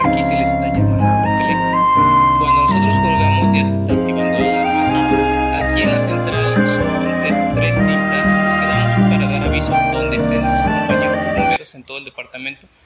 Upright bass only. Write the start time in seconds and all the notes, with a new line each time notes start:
0.03 C#2
0.74 G#1
0.99 G#1
1.23 G#1
1.95 C2
2.68 G2
2.92 C2
3.17 G2
3.89 F2
4.38 F2
4.86 C2
5.58 C2
5.83 A#1
6.31 A#1
6.78 F2
7.50 A#1
7.74 D#2
8.22 D#2
8.71 A#1
9.43 D2
9.68 C2
10.15 C2
10.63 F2
11.36 F2